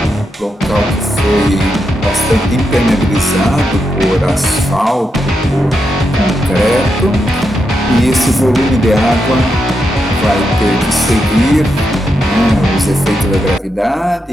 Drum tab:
HH |o-o-o-o-o-o-o-o-|o-o-o-o-o-o-o-o-|o-o-o-o-o-o-o-o-|o-o-o-o-o-o-o-o-|
SD |----o-------o---|----o-------o---|----o-------o---|----o-------o---|
BD |o----oo-o-oo-oo-|oooo-oo-ooo--ooo|o----oo-o-oo-oo-|oooo-oo-ooo--ooo|

HH |o-o-o-o-o-o-o-o-|o-o-o-o-o-o-o-o-|
SD |----o-------o---|----o-------o---|
BD |o-oo-oooo-o---oo|oooo-oo-ooo--ooo|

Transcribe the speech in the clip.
local que foi bastante impermeabilizado por asfalto, por concreto, e esse volume de água vai ter que seguir né, os efeitos da gravidade,